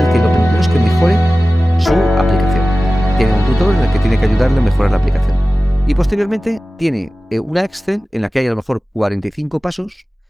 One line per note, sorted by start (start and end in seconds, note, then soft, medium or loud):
0.00 0.34 E2 medium
0.00 1.86 E3 medium
0.00 0.59 F#3 soft
0.00 0.59 G#3 soft
0.00 1.84 G#3 medium
0.00 1.84 B3 medium
0.00 0.59 E4 soft
0.00 1.86 F#4 medium
0.00 1.34 B4 medium
0.00 1.32 F#5 medium
0.37 1.84 E2 medium
1.85 6.09 F#1 medium
1.85 6.09 F#2 medium
1.85 6.10 E3 medium
1.85 6.10 A3 medium
1.85 6.10 C#4 medium
1.85 6.07 E4 medium
1.85 6.10 F#4 medium
1.85 6.09 A4 medium
1.85 6.10 C#5 medium
1.90 6.12 F#5 medium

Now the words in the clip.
el que lo primero es que mejore su aplicación. Tiene un tutor en el que tiene que ayudarle a mejorar la aplicación. Y posteriormente tiene eh, una Excel en la que hay a lo mejor 45 pasos